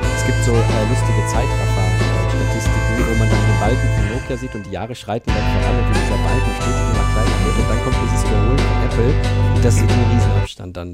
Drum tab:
CC |----------------|--------x-------|x---------------|----------------|
HH |x---x---x---x---|x---x-----------|--x-x-x-x-x-x-x-|x-x-x-x-x-x-x-x-|
SD |---oo-------o---|----o-----------|----o-------o---|----o--o----o---|
BD |o-------o-------|o-o---o-o-------|o---------o---o-|o---------o---o-|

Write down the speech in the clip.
Es gibt so äh, lustige Zeitraffer-Statistiken, äh, wo man dann den Balken von Nokia sieht und die Jahre schreiten dann voran und wie dieser Balken stetig immer kleiner wird. Mhm. Und dann kommt dieses Überholen von Apple und das ist ein Riesenabstand dann.